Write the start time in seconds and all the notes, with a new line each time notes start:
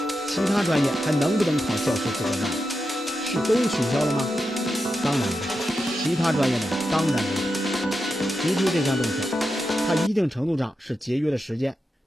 Already playing: D4 B4 F#5 E6
0.09 C4 E4, closed hi-hat, ride
0.28 closed hi-hat, ride
0.38 C4 E4 F#4 B4 D5
0.46 open hi-hat, ride
0.57 snare
0.65 closed hi-hat, ride
0.75 C4 E4 F#4 B4 D5, snare
0.84 closed hi-hat, ride
0.94 snare
1.03 closed hi-hat, ride
1.12 ride
1.21 closed hi-hat, ride
1.40 snare, closed hi-hat, ride
1.58 closed hi-hat, ride
1.68 snare
1.77 closed hi-hat, open hi-hat
1.87 C4 E4 F#4 B4 D5
1.96 closed hi-hat, ride
2.06 snare, closed hi-hat
2.15 closed hi-hat, ride
2.24 C4 E4 F#4 B4 D5, snare
2.33 closed hi-hat, ride
2.43 snare
2.52 closed hi-hat, ride
2.70 closed hi-hat, ride
2.89 snare, closed hi-hat, ride
3.07 G3 B3 A4, closed hi-hat, ride
3.26 closed hi-hat, ride
3.36 A3 F#4 G4 B4
3.45 open hi-hat, ride
3.55 snare
3.64 closed hi-hat, ride
3.73 A3 F#4 G4 B4, snare
3.82 closed hi-hat, ride
3.92 snare
4.01 closed hi-hat, ride
4.10 ride
4.19 closed hi-hat, ride
4.38 snare, closed hi-hat, ride
4.56 closed hi-hat, ride
4.66 snare
4.75 closed hi-hat, open hi-hat
4.85 A3 F#4 G4 B4
4.94 closed hi-hat, ride
5.04 snare, closed hi-hat
5.12 snare, open hi-hat, ride
5.22 A3 F#4 G4 B4, snare, open hi-hat
5.31 closed hi-hat, ride, reverse cymbal
5.41 snare
5.49 snare, open hi-hat, ride
5.60 snare, open hi-hat
5.69 snare, ride
5.78 snare, open hi-hat, ride
5.87 snare, closed hi-hat, ride
6.05 C4 D4 G4 A4 B4 F#6, kick, closed hi-hat, ride, riser
6.24 closed hi-hat, ride
6.34 G3 C4 D4 B4
6.43 snare, open hi-hat, ride
6.53 snare
6.62 kick, closed hi-hat, ride
6.71 G3 C4 D4 B4, snare
6.80 kick, closed hi-hat, ride
6.90 snare
6.99 kick, closed hi-hat, ride
7.09 ride
7.18 snare, closed hi-hat, ride
7.36 snare, closed hi-hat, ride
7.55 kick, closed hi-hat, ride
7.65 snare
7.73 snare, closed hi-hat, ride
7.83 G3 C4 D4 B4, kick
7.91 snare, closed hi-hat, ride
8.01 snare, closed hi-hat
8.11 kick, closed hi-hat, ride
8.20 G3 C4 D4 B4, kick, snare
8.30 closed hi-hat, ride
8.39 snare
8.48 closed hi-hat, ride
8.57 snare
8.66 snare, closed hi-hat, ride
8.85 snare, closed hi-hat, ride
9.04 D4 F#4, kick, closed hi-hat, ride
9.22 closed hi-hat, ride
9.32 A3 D4 B4
9.41 snare, open hi-hat, ride
9.51 snare
9.59 kick, closed hi-hat, ride
9.69 A3 D4 B4, snare
9.78 kick, closed hi-hat, ride
9.97 kick, snare, open hi-hat, ride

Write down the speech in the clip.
其他专业还能不能考教师资格证？是都取消了吗？当然不是，其他专业的当然得考。提出这项政策，它一定程度上是节约了时间。